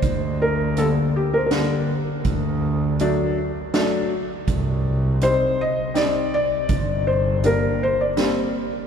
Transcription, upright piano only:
X:1
M:3/4
L:1/8
Q:1/4=81
K:Gm
V:1 name="Upright piano"
z2 [D,G,B,] z [D,G,B,] z | z2 [^F,A,D] z [F,A,D] z | z2 [G,CE] z [G,CE] z | z2 [G,B,D] z [G,B,C] z |]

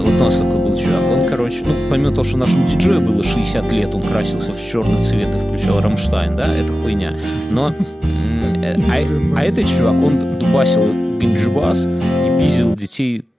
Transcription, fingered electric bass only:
X:1
M:4/4
L:1/16
Q:"Swing 16ths" 1/4=75
K:Fmix
V:1 name="Fingered electric bass" clef=bass
F,,,8 F,,,2 G,,,2 z F,,, F,,2 | G,,,8 A,,,2 G,,,4 D,,2 | E,,8 E,,2 F,,2 E,,2 F,,2 | F,,8 G,,2 F,,4 F,,2 |]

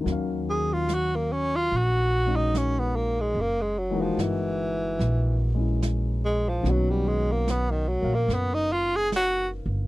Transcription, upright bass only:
X:1
M:4/4
L:1/8
Q:"Swing" 1/4=73
K:F#
V:1 name="Upright bass" clef=bass
D,,4 A,,,4 | F,,,2 =G,,,2 A,,,4 | B,,,3 A,,, F,,,3 =G,,, |]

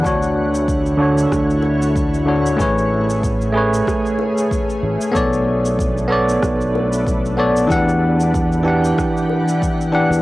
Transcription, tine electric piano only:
X:1
M:4/4
L:1/8
Q:"Swing 16ths" 1/4=94
K:A
V:1 name="Tine electric piano"
[D,DFc]3 [D,DFc]4 [D,DFc] | [A,GBc]3 [A,GBc]4 z | [B,Acd]3 [B,Acd]4 [B,Acd] | [E,D=Gf]3 [E,DGf]4 [E,DGf] |]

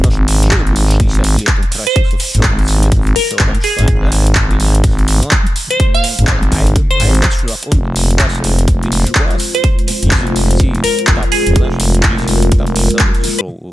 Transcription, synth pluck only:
X:1
M:4/4
L:1/16
Q:"Swing 16ths" 1/4=125
K:Fm
V:1 name="Synth pluck"
z12 z3 c- | c3 z6 z B z3 A2- | A z12 z2 c- | c f z6 z c3 z4 |
z12 z3 c- | c3 z6 z B z3 A2- | A z12 z3 |]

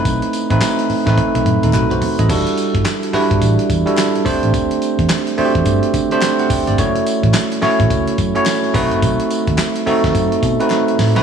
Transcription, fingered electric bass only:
X:1
M:4/4
L:1/16
Q:"Swing 16ths" 1/4=107
K:Em
V:1 name="Fingered electric bass" clef=bass
B,,, z2 A,,, z3 A,,, z B,,, F,, ^D,, B,,, B,,, z A,,, | z3 G,,, z3 G,,, A,,, z E,, z3 D,, A,,, | D,, z2 E,, z3 E,, G,, z D, z3 D,, G,,, | F,,, z2 A,,, z3 A,,, ^C,, z F,, z3 B,,, F,,, |
B,,, z2 ^D,, z3 D,, F,, z B,, z3 A,, B,,, |]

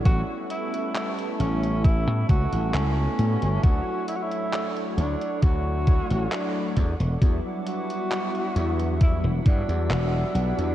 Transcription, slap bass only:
X:1
M:4/4
L:1/16
Q:1/4=67
K:D
V:1 name="Slap bass" clef=bass
A,,, z4 z A,,,3 A,, C,, A,,, C,, z A,, G,,, | D,, z4 z D,, z D,,3 A,,, z2 E,, E,,, | E,, z4 z E,,3 E,,, G,, E,, E,,, z B,,, E,, |]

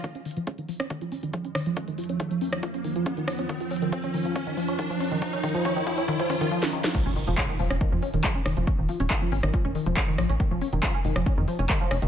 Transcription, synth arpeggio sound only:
X:1
M:4/4
L:1/16
Q:1/4=139
K:Ebdor
V:1 name="Synth arpeggio sound" clef=bass
F, D E, F, D E, F, D E, F, D E, F, D E, F, | D E, F, D E, F, D E, F, D E, F, D E, F, D | E, F, D E, F, D E, F, D E, F, D E, F, D E, | F, D E, F, D E, F, D E, F, D E, F, D E, F, |
F, D E, F, D E, F, D E, F, D E, F, D E, F, | D E, F, D E, F, D E, F, D E, F, D E, F, D | E, F, D E, F, D E, F, D E, F, D E, F, D E, |]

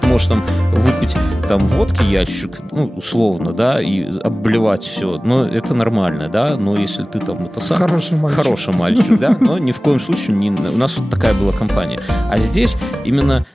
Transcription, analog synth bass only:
X:1
M:4/4
L:1/16
Q:"Swing 16ths" 1/4=107
K:Dphr
V:1 name="Analog synth bass" clef=bass
F,,3 F,,4 D,, E,,3 E,,2 F,,2 A,,, | z16 | z16 | z16 |
z16 | [K:Gm] G,,,3 G,,, z2 B,,,2 G,,,3 z3 D,,2 |]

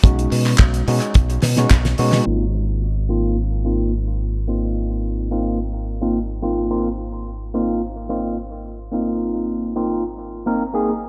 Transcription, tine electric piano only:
X:1
M:4/4
L:1/16
Q:1/4=108
K:Ab
V:1 name="Tine electric piano"
[^G,D^D^F]6 [G,_D^DF]2 z3 [G,_D^DF] z2 [G,_D^DF]2 | [B,CEF] z4 z [B,CEF]2 z2 [B,CEF]2 z4 | [B,CEF]6 [B,CEF]2 z3 [B,CEF] z2 [B,CEF]2 | [B,CEF] z4 z [B,CEF]2 z2 [B,CEF]2 z4 |
[B,CEF]6 [B,CEF]2 z3 [B,CEB] z [B,CEA] z2 |]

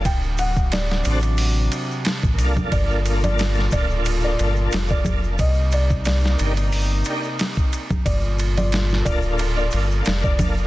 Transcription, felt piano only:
X:1
M:4/4
L:1/16
Q:"Swing 16ths" 1/4=90
K:Gm
V:1 name="Felt piano"
g2 ^f2 d3 z8 z | d3 d3 d3 d4 d3 | e2 d2 d3 z8 z | d3 d3 d3 d4 d3 |]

